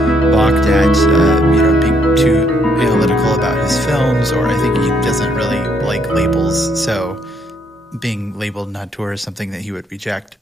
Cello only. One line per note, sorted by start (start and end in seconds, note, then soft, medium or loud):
0.07 0.18 B3 medium
0.37 0.48 C#3 medium
0.82 0.93 G#3 medium
1.12 1.24 E3 medium
1.43 1.54 C#3 medium
1.88 1.99 B3 medium
2.18 2.29 C#3 medium
2.63 2.75 A#3 medium
2.93 3.04 F#3 medium
3.23 3.35 C#3 medium
3.69 3.80 B3 medium
3.99 4.10 C#3 medium
4.44 4.55 A#3 medium
4.74 4.85 F#3 medium
5.04 5.16 C#3 soft
5.50 5.61 B3 medium
5.80 5.91 C#3 medium
6.10 6.24 E3 medium